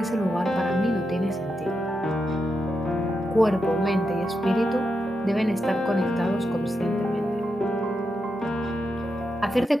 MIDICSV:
0, 0, Header, 1, 2, 480
1, 0, Start_track
1, 0, Tempo, 793651
1, 1243, Time_signature, 5, 2, 24, 8
1, 5836, End_track
2, 0, Start_track
2, 0, Title_t, "Grand piano"
2, 0, Program_c, 0, 0
2, 0, Control_c, 0, 64, 127
2, 0, Note_on_c, 0, 43, 51
2, 0, Note_on_c, 0, 50, 37
2, 0, Note_on_c, 0, 57, 84
2, 0, Note_on_c, 0, 58, 83
2, 0, Note_on_c, 0, 60, 80
2, 0, Note_on_c, 0, 62, 42
2, 0, Note_on_c, 0, 69, 39
2, 0, Note_on_c, 0, 74, 45
2, 0, Note_on_c, 0, 79, 49
2, 0, Note_on_c, 0, 81, 42
2, 58, Note_off_c, 0, 74, 0
2, 58, Note_on_c, 0, 74, 42
2, 122, Note_off_c, 0, 81, 0
2, 181, Note_on_c, 0, 81, 44
2, 243, Note_off_c, 0, 74, 0
2, 262, Note_off_c, 0, 43, 0
2, 275, Note_off_c, 0, 60, 0
2, 275, Note_on_c, 0, 60, 94
2, 285, Note_off_c, 0, 57, 0
2, 292, Note_on_c, 0, 41, 52
2, 293, Note_off_c, 0, 81, 0
2, 295, Control_c, 0, 64, 0
2, 296, Note_off_c, 0, 62, 0
2, 298, Note_off_c, 0, 79, 0
2, 299, Note_off_c, 0, 50, 0
2, 299, Note_off_c, 0, 58, 0
2, 299, Note_off_c, 0, 69, 0
2, 397, Control_c, 0, 64, 127
2, 419, Note_on_c, 0, 48, 37
2, 535, Note_on_c, 0, 65, 42
2, 604, Note_off_c, 0, 48, 0
2, 658, Note_on_c, 0, 69, 41
2, 721, Note_off_c, 0, 65, 0
2, 781, Note_on_c, 0, 75, 44
2, 841, Note_off_c, 0, 69, 0
2, 905, Note_on_c, 0, 79, 43
2, 962, Note_off_c, 0, 75, 0
2, 997, Note_off_c, 0, 60, 0
2, 1005, Note_on_c, 0, 55, 78
2, 1022, Note_on_c, 0, 77, 45
2, 1085, Note_off_c, 0, 79, 0
2, 1137, Note_on_c, 0, 81, 47
2, 1205, Note_off_c, 0, 77, 0
2, 1224, Note_off_c, 0, 41, 0
2, 1230, Note_on_c, 0, 51, 84
2, 1245, Note_off_c, 0, 55, 0
2, 1248, Note_on_c, 0, 39, 51
2, 1251, Note_off_c, 0, 81, 0
2, 1253, Control_c, 0, 64, 0
2, 1362, Control_c, 0, 64, 127
2, 1375, Note_on_c, 0, 46, 41
2, 1503, Note_on_c, 0, 65, 42
2, 1566, Note_off_c, 0, 46, 0
2, 1619, Note_on_c, 0, 73, 43
2, 1691, Note_off_c, 0, 65, 0
2, 1725, Note_on_c, 0, 53, 72
2, 1726, Note_off_c, 0, 51, 0
2, 1739, Note_on_c, 0, 77, 38
2, 1810, Note_off_c, 0, 73, 0
2, 1868, Note_on_c, 0, 79, 43
2, 1929, Note_off_c, 0, 77, 0
2, 1985, Note_on_c, 0, 77, 42
2, 2052, Note_off_c, 0, 79, 0
2, 2103, Note_on_c, 0, 85, 41
2, 2170, Note_off_c, 0, 77, 0
2, 2193, Note_on_c, 0, 55, 82
2, 2209, Note_off_c, 0, 53, 0
2, 2209, Note_on_c, 0, 77, 48
2, 2289, Note_off_c, 0, 85, 0
2, 2337, Note_on_c, 0, 85, 44
2, 2403, Note_off_c, 0, 77, 0
2, 2455, Note_on_c, 0, 77, 38
2, 2528, Note_off_c, 0, 85, 0
2, 2564, Note_on_c, 0, 85, 44
2, 2647, Note_off_c, 0, 77, 0
2, 2680, Note_on_c, 0, 58, 85
2, 2684, Note_off_c, 0, 55, 0
2, 2695, Note_on_c, 0, 77, 47
2, 2761, Note_off_c, 0, 85, 0
2, 2821, Note_on_c, 0, 79, 41
2, 2884, Note_off_c, 0, 77, 0
2, 2936, Note_on_c, 0, 77, 44
2, 3005, Note_off_c, 0, 79, 0
2, 3065, Note_on_c, 0, 73, 37
2, 3122, Note_off_c, 0, 77, 0
2, 3179, Note_on_c, 0, 46, 43
2, 3245, Note_off_c, 0, 73, 0
2, 3299, Note_on_c, 0, 65, 36
2, 3362, Note_off_c, 0, 46, 0
2, 3396, Note_off_c, 0, 58, 0
2, 3406, Note_on_c, 0, 60, 89
2, 3427, Note_on_c, 0, 46, 41
2, 3482, Note_off_c, 0, 65, 0
2, 3543, Note_on_c, 0, 65, 37
2, 3608, Note_off_c, 0, 46, 0
2, 3622, Note_off_c, 0, 39, 0
2, 3636, Note_on_c, 0, 58, 81
2, 3646, Note_off_c, 0, 60, 0
2, 3647, Note_on_c, 0, 41, 50
2, 3654, Note_off_c, 0, 65, 0
2, 3656, Control_c, 0, 64, 0
2, 3754, Control_c, 0, 64, 127
2, 3773, Note_on_c, 0, 48, 37
2, 3895, Note_on_c, 0, 65, 40
2, 3961, Note_off_c, 0, 48, 0
2, 4008, Note_on_c, 0, 72, 36
2, 4082, Note_off_c, 0, 65, 0
2, 4114, Note_on_c, 0, 56, 77
2, 4121, Note_off_c, 0, 58, 0
2, 4128, Note_on_c, 0, 77, 42
2, 4198, Note_off_c, 0, 72, 0
2, 4261, Note_on_c, 0, 79, 43
2, 4320, Note_off_c, 0, 77, 0
2, 4378, Note_on_c, 0, 77, 40
2, 4449, Note_off_c, 0, 79, 0
2, 4495, Note_on_c, 0, 84, 39
2, 4569, Note_off_c, 0, 77, 0
2, 4600, Note_on_c, 0, 55, 78
2, 4607, Note_off_c, 0, 56, 0
2, 4616, Note_on_c, 0, 77, 43
2, 4689, Note_off_c, 0, 84, 0
2, 4737, Note_on_c, 0, 84, 41
2, 4808, Note_off_c, 0, 77, 0
2, 4867, Note_on_c, 0, 77, 40
2, 4927, Note_off_c, 0, 84, 0
2, 4981, Note_on_c, 0, 84, 45
2, 5051, Note_off_c, 0, 77, 0
2, 5068, Note_off_c, 0, 41, 0
2, 5085, Note_off_c, 0, 55, 0
2, 5089, Note_on_c, 0, 58, 82
2, 5095, Note_off_c, 0, 84, 0
2, 5102, Control_c, 0, 64, 0
2, 5107, Note_on_c, 0, 39, 53
2, 5206, Control_c, 0, 64, 127
2, 5214, Note_on_c, 0, 46, 38
2, 5343, Note_on_c, 0, 65, 39
2, 5404, Note_off_c, 0, 46, 0
2, 5463, Note_on_c, 0, 73, 37
2, 5529, Note_off_c, 0, 65, 0
2, 5569, Note_on_c, 0, 77, 42
2, 5649, Note_off_c, 0, 73, 0
2, 5711, Note_on_c, 0, 79, 41
2, 5759, Note_off_c, 0, 77, 0
2, 5794, Note_on_c, 0, 53, 81
2, 5805, Note_off_c, 0, 58, 0
2, 5807, Note_on_c, 0, 77, 47
2, 5836, Note_off_c, 0, 39, 0
2, 5836, Note_off_c, 0, 53, 0
2, 5836, Note_off_c, 0, 77, 0
2, 5836, Note_off_c, 0, 79, 0
2, 5836, End_track
0, 0, End_of_file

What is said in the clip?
ese lugar para mí no tiene sentido. Cuerpo, mente y espíritu deben estar conectados conscientemente. Hacerte